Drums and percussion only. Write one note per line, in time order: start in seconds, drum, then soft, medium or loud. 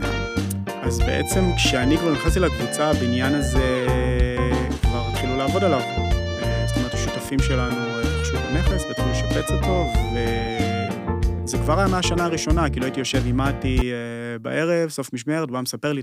0.05 closed hi-hat medium
0.37 snare loud
0.37 closed hi-hat medium
0.69 closed hi-hat medium
1.00 kick medium
1.00 closed hi-hat medium
1.32 closed hi-hat medium
1.64 snare loud
1.64 closed hi-hat medium
1.96 closed hi-hat medium
2.28 kick loud
2.28 closed hi-hat medium
2.60 closed hi-hat medium
2.92 snare loud
2.92 closed hi-hat medium
3.24 closed hi-hat medium
3.56 kick medium
3.56 closed hi-hat medium
3.88 closed hi-hat medium
4.20 kick medium
4.37 mid tom medium
4.53 snare loud
4.70 snare medium
4.83 kick loud
4.83 crash medium
5.16 closed hi-hat medium
5.47 snare loud
5.47 closed hi-hat medium
5.79 closed hi-hat medium
6.11 kick medium
6.11 closed hi-hat medium
6.43 closed hi-hat medium
6.75 snare loud
6.75 closed hi-hat medium
7.07 closed hi-hat medium
7.39 kick loud
7.39 closed hi-hat medium
7.71 closed hi-hat medium
8.03 snare loud
8.03 closed hi-hat medium
8.35 closed hi-hat medium
8.66 kick medium
8.66 closed hi-hat medium
8.99 closed hi-hat medium
9.30 snare loud
9.30 closed hi-hat medium
9.62 closed hi-hat medium
9.95 kick loud
9.95 closed hi-hat medium
10.27 closed hi-hat medium
10.59 snare loud
10.59 closed hi-hat medium
10.91 closed hi-hat medium
11.23 kick medium
11.23 closed hi-hat medium
11.55 closed hi-hat medium
11.86 snare loud
11.86 closed hi-hat medium
12.18 closed hi-hat medium
12.50 kick loud
12.50 closed hi-hat medium
12.82 closed hi-hat medium
13.14 snare loud
13.14 closed hi-hat medium
13.45 closed hi-hat medium
13.77 kick medium
13.77 closed hi-hat medium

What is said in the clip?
אליו. אז בעצם כשאני כבר נכנסתי לקבוצה, הבניין הזה כבר התחילו לעבוד עליו. אה, זאת אומרת, השותפים שלנו אה, רכשו את הנכס והתחילו לשפץ אותו, וזה כבר היה מהשנה הראשונה, כאילו הייתי יושב עם מתי אה, בערב, סוף משמרת, והוא היה מספר לי,